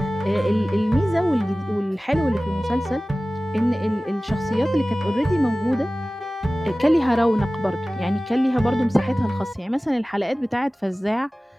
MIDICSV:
0, 0, Header, 1, 4, 480
1, 0, Start_track
1, 0, Tempo, 478088
1, 2138, Time_signature, 9, 3, 24, 8
1, 9577, End_track
2, 0, Start_track
2, 0, Title_t, "Soprano saxophone"
2, 0, Program_c, 0, 64
2, 0, Note_on_c, 0, 69, 86
2, 232, Note_on_c, 0, 71, 80
2, 247, Note_off_c, 0, 69, 0
2, 347, Note_on_c, 0, 72, 83
2, 362, Note_off_c, 0, 71, 0
2, 464, Note_on_c, 0, 71, 83
2, 480, Note_off_c, 0, 72, 0
2, 945, Note_on_c, 0, 69, 79
2, 960, Note_off_c, 0, 71, 0
2, 1421, Note_on_c, 0, 67, 75
2, 1436, Note_off_c, 0, 69, 0
2, 1899, Note_off_c, 0, 67, 0
2, 2155, Note_on_c, 0, 69, 82
2, 2329, Note_on_c, 0, 72, 65
2, 2344, Note_off_c, 0, 69, 0
2, 2407, Note_on_c, 0, 71, 82
2, 2422, Note_off_c, 0, 72, 0
2, 2632, Note_off_c, 0, 71, 0
2, 2646, Note_on_c, 0, 71, 87
2, 2868, Note_on_c, 0, 67, 76
2, 2883, Note_off_c, 0, 71, 0
2, 3095, Note_off_c, 0, 67, 0
2, 3101, Note_on_c, 0, 69, 71
2, 4066, Note_on_c, 0, 67, 78
2, 4082, Note_off_c, 0, 69, 0
2, 4305, Note_on_c, 0, 69, 93
2, 4320, Note_off_c, 0, 67, 0
2, 4541, Note_on_c, 0, 71, 86
2, 4556, Note_off_c, 0, 69, 0
2, 4659, Note_off_c, 0, 71, 0
2, 4669, Note_on_c, 0, 72, 85
2, 4778, Note_on_c, 0, 71, 93
2, 4793, Note_off_c, 0, 72, 0
2, 5253, Note_on_c, 0, 69, 81
2, 5268, Note_off_c, 0, 71, 0
2, 5746, Note_on_c, 0, 67, 84
2, 5761, Note_off_c, 0, 69, 0
2, 6221, Note_off_c, 0, 67, 0
2, 6227, Note_on_c, 0, 67, 83
2, 6473, Note_on_c, 0, 69, 87
2, 6488, Note_off_c, 0, 67, 0
2, 6709, Note_on_c, 0, 71, 85
2, 6724, Note_off_c, 0, 69, 0
2, 6815, Note_off_c, 0, 71, 0
2, 6821, Note_on_c, 0, 72, 85
2, 6945, Note_on_c, 0, 71, 92
2, 6960, Note_off_c, 0, 72, 0
2, 7435, Note_on_c, 0, 69, 78
2, 7450, Note_off_c, 0, 71, 0
2, 7902, Note_on_c, 0, 67, 85
2, 7917, Note_off_c, 0, 69, 0
2, 8374, Note_off_c, 0, 67, 0
2, 8380, Note_on_c, 0, 67, 82
2, 8628, Note_on_c, 0, 69, 92
2, 8643, Note_off_c, 0, 67, 0
2, 8862, Note_off_c, 0, 69, 0
2, 8981, Note_on_c, 0, 72, 87
2, 9028, Note_on_c, 0, 74, 74
2, 9043, Note_off_c, 0, 72, 0
2, 9064, Note_on_c, 0, 72, 82
2, 9079, Note_off_c, 0, 74, 0
2, 9118, Note_on_c, 0, 71, 83
2, 9133, Note_off_c, 0, 72, 0
2, 9577, Note_off_c, 0, 71, 0
2, 9577, End_track
3, 0, Start_track
3, 0, Title_t, "Upright bass"
3, 0, Program_c, 1, 32
3, 0, Note_on_c, 1, 43, 95
3, 775, Note_off_c, 1, 43, 0
3, 933, Note_on_c, 1, 43, 89
3, 1733, Note_off_c, 1, 43, 0
3, 2133, Note_on_c, 1, 40, 96
3, 2933, Note_off_c, 1, 40, 0
3, 3106, Note_on_c, 1, 43, 81
3, 3900, Note_off_c, 1, 43, 0
3, 4298, Note_on_c, 1, 43, 95
3, 5096, Note_off_c, 1, 43, 0
3, 5263, Note_on_c, 1, 43, 78
3, 6058, Note_off_c, 1, 43, 0
3, 6457, Note_on_c, 1, 40, 101
3, 7255, Note_off_c, 1, 40, 0
3, 7429, Note_on_c, 1, 43, 92
3, 8222, Note_off_c, 1, 43, 0
3, 8619, Note_on_c, 1, 43, 103
3, 9416, Note_off_c, 1, 43, 0
3, 9577, End_track
4, 0, Start_track
4, 0, Title_t, "Darbuka"
4, 205, Note_on_c, 9, 63, 66
4, 306, Note_off_c, 9, 63, 0
4, 687, Note_on_c, 9, 63, 67
4, 788, Note_off_c, 9, 63, 0
4, 923, Note_on_c, 9, 64, 91
4, 1023, Note_off_c, 9, 64, 0
4, 1410, Note_on_c, 9, 63, 62
4, 1510, Note_off_c, 9, 63, 0
4, 2135, Note_on_c, 9, 64, 79
4, 2236, Note_off_c, 9, 64, 0
4, 2378, Note_on_c, 9, 63, 72
4, 2478, Note_off_c, 9, 63, 0
4, 2862, Note_on_c, 9, 63, 64
4, 2963, Note_off_c, 9, 63, 0
4, 3108, Note_on_c, 9, 64, 83
4, 3209, Note_off_c, 9, 64, 0
4, 3348, Note_on_c, 9, 62, 23
4, 3449, Note_off_c, 9, 62, 0
4, 3590, Note_on_c, 9, 63, 63
4, 3690, Note_off_c, 9, 63, 0
4, 4311, Note_on_c, 9, 64, 74
4, 4411, Note_off_c, 9, 64, 0
4, 4552, Note_on_c, 9, 63, 65
4, 4652, Note_off_c, 9, 63, 0
4, 5030, Note_on_c, 9, 63, 67
4, 5130, Note_off_c, 9, 63, 0
4, 5270, Note_on_c, 9, 64, 84
4, 5370, Note_off_c, 9, 64, 0
4, 5506, Note_on_c, 9, 62, 23
4, 5607, Note_off_c, 9, 62, 0
4, 5753, Note_on_c, 9, 63, 62
4, 5853, Note_off_c, 9, 63, 0
4, 6470, Note_on_c, 9, 64, 83
4, 6571, Note_off_c, 9, 64, 0
4, 6704, Note_on_c, 9, 63, 64
4, 6804, Note_off_c, 9, 63, 0
4, 7183, Note_on_c, 9, 63, 70
4, 7283, Note_off_c, 9, 63, 0
4, 7417, Note_on_c, 9, 64, 83
4, 7517, Note_off_c, 9, 64, 0
4, 7663, Note_on_c, 9, 62, 24
4, 7764, Note_off_c, 9, 62, 0
4, 7898, Note_on_c, 9, 63, 64
4, 7998, Note_off_c, 9, 63, 0
4, 8613, Note_on_c, 9, 64, 86
4, 8713, Note_off_c, 9, 64, 0
4, 8856, Note_on_c, 9, 63, 55
4, 8957, Note_off_c, 9, 63, 0
4, 9330, Note_on_c, 9, 63, 61
4, 9431, Note_off_c, 9, 63, 0
4, 9577, End_track
0, 0, End_of_file